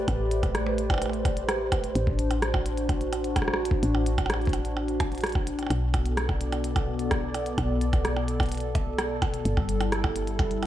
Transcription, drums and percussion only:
0.08 kick, closed hi-hat, percussion blips
0.31 closed hi-hat
0.43 kick, closed hi-hat, percussion blips
0.55 cross-stick, closed hi-hat
0.67 percussion blips
0.78 closed hi-hat
0.90 kick, closed hi-hat, percussion blips
0.94 percussion blips
0.98 closed hi-hat, percussion blips
1.02 percussion blips
1.06 percussion blips
1.09 closed hi-hat, percussion blips
1.25 kick, closed hi-hat, percussion blips
1.37 closed hi-hat
1.49 cross-stick, closed hi-hat, percussion blips
1.72 kick, closed hi-hat, percussion blips
1.84 closed hi-hat
1.95 closed hi-hat
2.07 kick
2.19 closed hi-hat
2.31 closed hi-hat, percussion blips
2.42 cross-stick, closed hi-hat
2.54 kick, percussion blips
2.66 closed hi-hat
2.77 closed hi-hat
2.89 kick, closed hi-hat, percussion blips
3.01 closed hi-hat
3.13 closed hi-hat, percussion blips
3.24 closed hi-hat
3.36 kick, cross-stick, closed hi-hat, percussion blips
3.42 cross-stick
3.48 cross-stick
3.54 cross-stick
3.65 closed hi-hat
3.71 kick
3.83 closed hi-hat
3.95 percussion blips
4.06 closed hi-hat
4.18 kick, closed hi-hat, percussion blips
4.26 cross-stick, closed hi-hat, percussion blips
4.34 percussion blips
4.41 closed hi-hat
4.45 kick, closed hi-hat
4.49 closed hi-hat
4.53 closed hi-hat, percussion blips
4.65 closed hi-hat
4.77 percussion blips
4.88 closed hi-hat
5.00 kick, closed hi-hat, percussion blips
5.12 closed hi-hat
5.15 closed hi-hat
5.18 closed hi-hat
5.21 cross-stick, closed hi-hat
5.24 closed hi-hat
5.26 closed hi-hat
5.29 closed hi-hat
5.32 kick, closed hi-hat, percussion blips
5.47 closed hi-hat
5.59 closed hi-hat, percussion blips
5.63 percussion blips
5.67 closed hi-hat, percussion blips
5.70 percussion blips
5.94 kick, closed hi-hat, percussion blips
6.06 closed hi-hat
6.17 cross-stick, closed hi-hat
6.29 kick, percussion blips
6.41 closed hi-hat
6.52 closed hi-hat, percussion blips
6.64 closed hi-hat
6.76 kick, closed hi-hat, percussion blips
6.99 closed hi-hat
7.11 kick, cross-stick, closed hi-hat, percussion blips
7.34 closed hi-hat, percussion blips
7.46 closed hi-hat
7.58 kick, closed hi-hat, percussion blips
7.81 closed hi-hat
7.93 kick, closed hi-hat, percussion blips
8.05 cross-stick, closed hi-hat
8.16 percussion blips
8.28 closed hi-hat
8.40 kick, closed hi-hat, percussion blips
8.43 closed hi-hat
8.46 closed hi-hat
8.49 closed hi-hat
8.52 closed hi-hat
8.55 closed hi-hat
8.57 closed hi-hat
8.60 closed hi-hat
8.75 kick, closed hi-hat, percussion blips
8.98 cross-stick, closed hi-hat, percussion blips
9.22 kick, closed hi-hat, percussion blips
9.34 closed hi-hat
9.45 closed hi-hat
9.57 kick, percussion blips
9.69 closed hi-hat
9.81 closed hi-hat, percussion blips
9.92 cross-stick, closed hi-hat
10.04 kick, percussion blips
10.16 closed hi-hat
10.27 closed hi-hat
10.39 kick, closed hi-hat, percussion blips
10.51 closed hi-hat
10.63 closed hi-hat, percussion blips

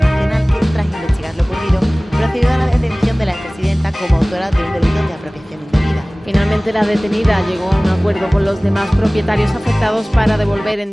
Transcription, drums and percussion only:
0.02 kick, closed hi-hat
0.33 closed hi-hat
0.49 kick
0.62 snare, closed hi-hat
0.92 closed hi-hat
1.09 kick, snare
1.23 closed hi-hat
1.40 kick, snare
1.53 open hi-hat
1.69 kick, snare
1.82 snare, closed hi-hat
2.12 snare, closed hi-hat
2.42 kick, closed hi-hat
2.60 snare
2.73 kick, closed hi-hat
2.90 snare
3.03 snare, closed hi-hat
3.32 closed hi-hat
3.63 closed hi-hat
3.93 open hi-hat
4.10 kick
4.22 snare, closed hi-hat
4.52 kick, closed hi-hat
4.83 kick, snare, crash
5.73 kick, snare
6.34 kick, snare, crash
6.81 snare
6.95 snare
7.11 snare
7.24 kick, crash
7.41 snare
7.55 closed hi-hat
7.72 kick, snare
7.85 snare, closed hi-hat
8.14 open hi-hat
8.32 kick
8.45 closed hi-hat
8.76 closed hi-hat
8.92 kick, snare
9.05 snare, closed hi-hat
9.36 open hi-hat
9.66 closed hi-hat
9.97 closed hi-hat
10.13 kick
10.26 snare, closed hi-hat
10.56 open hi-hat

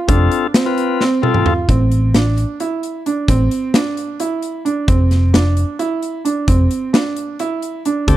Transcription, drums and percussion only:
0.08 kick, closed hi-hat
0.31 closed hi-hat
0.54 snare, closed hi-hat
0.78 closed hi-hat
1.01 snare
1.23 high tom
1.34 mid tom
1.46 mid tom
1.69 kick, closed hi-hat
1.92 closed hi-hat
2.14 snare, closed hi-hat
2.38 closed hi-hat
2.60 closed hi-hat
2.83 closed hi-hat
3.06 closed hi-hat
3.28 kick, closed hi-hat
3.51 closed hi-hat
3.74 snare, closed hi-hat
3.97 closed hi-hat
4.20 closed hi-hat
4.42 closed hi-hat
4.66 closed hi-hat
4.88 kick, closed hi-hat
5.11 snare, closed hi-hat
5.34 snare, closed hi-hat
5.57 closed hi-hat
5.79 closed hi-hat
6.02 closed hi-hat
6.25 closed hi-hat
6.48 kick, closed hi-hat
6.71 closed hi-hat
6.94 snare, closed hi-hat
7.16 closed hi-hat
7.39 closed hi-hat
7.62 closed hi-hat
7.85 closed hi-hat
8.08 kick, closed hi-hat

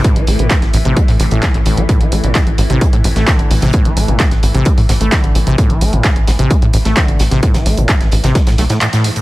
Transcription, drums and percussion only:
0.04 kick, closed hi-hat
0.16 closed hi-hat
0.27 closed hi-hat, open hi-hat
0.39 closed hi-hat
0.50 kick, snare, clap, closed hi-hat
0.62 snare, closed hi-hat
0.73 closed hi-hat, open hi-hat
0.85 closed hi-hat
0.97 kick, closed hi-hat
1.08 open hi-hat
1.19 closed hi-hat, open hi-hat
1.31 closed hi-hat
1.42 kick, snare, clap, closed hi-hat
1.54 closed hi-hat
1.66 closed hi-hat, open hi-hat
1.77 closed hi-hat
1.89 kick, closed hi-hat
2.01 closed hi-hat
2.12 closed hi-hat, open hi-hat
2.24 closed hi-hat
2.35 kick, snare, clap, closed hi-hat
2.47 closed hi-hat
2.58 closed hi-hat, open hi-hat
2.70 closed hi-hat
2.81 kick, closed hi-hat
2.93 closed hi-hat
3.04 closed hi-hat, open hi-hat
3.16 snare, closed hi-hat
3.27 kick, snare, clap, closed hi-hat
3.39 closed hi-hat
3.51 open hi-hat
3.61 snare, closed hi-hat
3.73 kick, closed hi-hat
3.85 closed hi-hat
3.97 closed hi-hat, open hi-hat
4.08 closed hi-hat
4.20 kick, snare, clap, closed hi-hat
4.31 snare, closed hi-hat
4.43 closed hi-hat, open hi-hat
4.55 closed hi-hat
4.65 kick, closed hi-hat
4.78 open hi-hat
4.89 snare, closed hi-hat, open hi-hat
5.01 closed hi-hat
5.12 kick, snare, clap, closed hi-hat
5.24 closed hi-hat
5.35 closed hi-hat, open hi-hat
5.47 closed hi-hat
5.58 kick, closed hi-hat
5.70 closed hi-hat
5.81 closed hi-hat, open hi-hat
5.93 closed hi-hat
6.04 kick, snare, clap, closed hi-hat
6.16 closed hi-hat
6.27 snare, closed hi-hat, open hi-hat
6.39 closed hi-hat
6.50 kick, closed hi-hat
6.62 closed hi-hat
6.73 closed hi-hat, open hi-hat
6.85 snare, closed hi-hat
6.97 kick, snare, clap, closed hi-hat
7.08 closed hi-hat
7.19 snare, closed hi-hat, open hi-hat
7.31 snare, closed hi-hat
7.43 kick, closed hi-hat
7.54 snare, closed hi-hat
7.66 snare, open hi-hat
7.77 closed hi-hat
7.88 kick, snare, clap, closed hi-hat
8.01 snare, closed hi-hat
8.12 closed hi-hat, open hi-hat
8.24 snare, closed hi-hat
8.35 kick, snare, closed hi-hat
8.47 snare, closed hi-hat, open hi-hat
8.58 snare, closed hi-hat, open hi-hat
8.69 snare, closed hi-hat
8.81 snare, clap, closed hi-hat
8.93 snare, closed hi-hat
9.04 snare, open hi-hat
9.16 closed hi-hat

